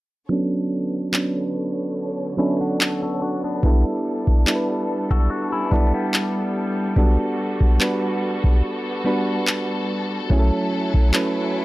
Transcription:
0.29 D3 F#3 B3 C#4 D4 A4 C#5
1.12 F#3 B3 C#4 D4 B4, clap
2.37 F#3 B3 C#4 D4 E4 A4
2.61 D4 F#4
2.80 F#4 A4, clap
3.03 F#4 A4
3.22 D4 F#4
3.44 B3 D4
3.63 G3 B3 D4 E4 A4, kick
4.27 kick
4.46 G3 B3 D4 E4 A4, clap
4.55 B4
5.11 F#4 A4, kick
5.30 D4 F#4
5.52 C#4 E4
5.71 G3 B3 D4 E4 A4, kick
5.94 G3 B3
6.14 clap
6.96 G3 B3 D4 F#4 A4, kick
7.61 kick
7.80 G3 B3 D4 F#4 B4, clap
8.44 kick
9.04 G3 B3 D4 F#4 B4
9.47 clap
10.30 F#3 A3 C#4 E4 G#4, kick
10.39 A4
10.94 kick
11.13 F#3 A3 C#4 E4 B4, clap

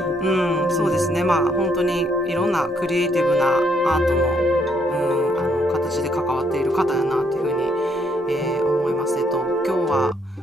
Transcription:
Already playing: F4 C5 D5
3.14 C5
4.59 F4 A4
6.27 C5
6.50 G4
6.81 D5
7.45 A4
8.41 A4

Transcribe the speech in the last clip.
うんそうですね。まあ本当にいろんなクリエイティブなアートのうんあの形で関わっている方やなっていうふうにえー、思います。えっと、今日は、